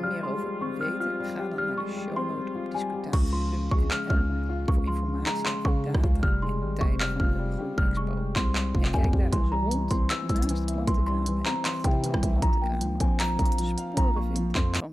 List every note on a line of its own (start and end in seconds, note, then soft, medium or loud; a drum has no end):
0.00 3.09 F3 medium
0.00 0.41 G3 medium
0.00 3.09 F4 medium
0.00 3.10 G4 medium
0.00 0.21 F6 medium
0.23 1.20 G#3 medium
0.23 0.59 C6 medium
0.42 0.79 G3 medium
0.61 1.58 C4 medium
0.61 0.79 C#6 medium
0.81 1.18 G3 medium
0.81 0.98 F6 medium
1.00 1.97 F4 medium
1.00 1.55 F6 medium
1.20 1.57 G3 medium
1.39 2.36 G4 medium
1.58 1.96 G3 medium
1.58 1.75 F6 medium
1.78 2.75 G#3 medium
1.78 2.14 C#6 medium
1.97 2.35 G3 medium
2.16 3.13 C4 medium
2.16 2.71 C6 medium
2.36 2.73 G3 medium
2.55 3.13 F4 medium
2.74 3.13 G3 medium
2.74 2.92 G#5 medium
2.94 3.13 G4 medium
3.13 3.69 C#2 loud
3.13 3.51 C#3 medium
3.13 3.30 C#6 medium
3.13 kick loud
3.13 crash loud
3.33 4.29 F3 medium
3.33 3.69 C6 medium
3.52 3.89 C#3 medium
3.71 3.90 C#2 loud
3.71 4.68 G#3 medium
3.71 3.88 C#6 medium
3.71 kick medium
3.91 4.28 C#3 medium
3.91 4.08 F6 medium
3.91 clap loud
4.10 4.66 C#2 loud
4.10 5.07 C#4 medium
4.10 4.64 F6 medium
4.10 kick medium
4.29 4.67 C#3 medium
4.49 5.46 F4 medium
4.68 5.24 C#2 loud
4.68 5.04 C#3 medium
4.68 4.85 C#6 medium
4.68 kick loud
4.88 5.84 F3 medium
4.88 5.24 C6 medium
5.06 5.44 C#3 medium
5.26 6.23 G#3 medium
5.26 5.43 A#5 medium
5.26 clap loud
5.45 5.83 C#3 medium
5.45 5.63 C6 medium
5.45 clap loud
5.65 5.93 C#3 loud
5.65 6.23 C#4 medium
5.65 6.19 C#6 medium
5.65 kick medium
5.85 6.23 C#3 medium
5.95 6.03 C#2 loud
5.95 kick loud
5.95 cross-stick loud
6.03 6.22 C#2 loud
6.03 6.23 F4 medium
6.03 kick loud
6.23 6.63 F1 loud
6.23 6.60 G3 medium
6.23 6.40 F6 medium
6.23 kick loud
6.42 7.39 G#3 medium
6.42 6.79 C6 medium
6.62 6.80 G#1 loud
6.62 6.99 G3 medium
6.80 7.18 F1 loud
6.80 7.77 C4 medium
6.80 6.98 C#6 medium
6.80 kick medium
7.00 7.37 G3 medium
7.00 7.17 F6 medium
7.00 clap loud
7.19 7.57 F1 loud
7.19 8.16 F4 medium
7.19 7.74 F6 medium
7.19 kick medium
7.39 7.76 G3 medium
7.58 8.55 G4 medium
7.78 8.34 F1 loud
7.78 8.15 G3 medium
7.78 7.95 F6 medium
7.78 kick loud
7.97 8.94 G#3 medium
7.97 8.33 C#6 medium
8.16 8.54 G3 medium
8.35 8.73 C2 loud
8.35 9.32 C4 medium
8.35 8.90 C6 medium
8.35 kick medium
8.35 clap loud
8.55 8.93 G3 medium
8.55 clap loud
8.74 8.93 F1 loud
8.74 9.33 F4 medium
8.74 kick medium
8.85 clap medium
8.94 9.31 F2 loud
8.94 9.33 G3 loud
8.94 9.11 G#5 medium
8.94 kick medium
9.04 kick loud
9.13 9.33 G4 medium
9.13 kick loud
9.32 9.88 C2 loud
9.32 9.70 E3 medium
9.32 9.50 C6 medium
9.32 kick loud
9.32 closed hi-hat medium
9.52 10.49 G3 medium
9.52 9.88 A#5 medium
9.71 10.08 E3 medium
9.71 closed hi-hat medium
9.90 10.09 C2 loud
9.90 10.87 C4 medium
9.90 10.08 C6 medium
9.90 kick medium
9.90 closed hi-hat medium
10.10 10.48 E3 medium
10.10 10.27 E6 loud
10.10 clap loud
10.10 closed hi-hat medium
10.29 10.85 C2 loud
10.29 11.26 E4 medium
10.29 10.84 E6 medium
10.29 kick medium
10.29 closed hi-hat soft
10.36 closed hi-hat medium
10.42 closed hi-hat medium
10.49 10.86 E3 medium
10.49 closed hi-hat medium
10.68 11.65 E5 medium
10.68 closed hi-hat medium
10.87 11.43 C2 loud
10.87 11.25 E3 medium
10.87 11.05 C6 medium
10.87 kick loud
10.87 closed hi-hat medium
11.07 12.04 G3 medium
11.07 11.43 C6 medium
11.26 11.63 E3 medium
11.26 closed hi-hat medium
11.45 12.42 C4 loud
11.45 11.63 A#5 medium
11.45 clap loud
11.65 12.02 E3 medium
11.65 11.82 C6 medium
11.65 clap loud
11.65 closed hi-hat medium
11.84 12.13 C3 loud
11.84 12.42 E4 medium
11.84 12.39 G5 medium
11.84 kick medium
11.84 closed hi-hat medium
12.03 12.42 E3 loud
12.03 closed hi-hat medium
12.14 12.22 C2 loud
12.14 kick loud
12.14 cross-stick loud
12.23 12.42 C2 loud
12.23 12.42 E5 medium
12.23 kick loud
12.23 closed hi-hat medium
12.42 12.83 A#1 loud
12.42 12.79 F3 medium
12.42 12.59 A#5 medium
12.42 kick loud
12.42 closed hi-hat medium
12.62 13.59 A#3 medium
12.62 12.98 G5 medium
12.81 12.99 C#2 loud
12.81 13.18 F3 medium
12.81 closed hi-hat medium
13.00 13.38 A#1 loud
13.00 13.97 C4 loud
13.00 13.18 G#5 medium
13.00 kick medium
13.00 closed hi-hat medium
13.20 13.58 F3 medium
13.20 13.37 A#5 medium
13.20 clap loud
13.20 closed hi-hat medium
13.39 13.76 A#1 loud
13.39 14.36 F4 medium
13.39 13.94 A#5 medium
13.39 kick medium
13.39 closed hi-hat soft
13.46 closed hi-hat medium
13.52 closed hi-hat medium
13.58 13.96 F3 medium
13.58 closed hi-hat medium
13.78 14.75 F5 medium
13.78 closed hi-hat medium
13.97 14.53 A#1 loud
13.97 14.34 F3 medium
13.97 14.14 A#5 medium
13.97 kick loud
13.97 closed hi-hat medium
14.16 14.80 A#3 medium
14.16 14.53 C#6 medium
14.36 14.73 F3 medium
14.36 closed hi-hat medium
14.55 14.80 F2 loud
14.55 14.80 C4 loud
14.55 14.80 C6 medium
14.55 kick loud
14.55 clap loud
14.74 14.80 F3 medium
14.74 clap loud
14.74 closed hi-hat medium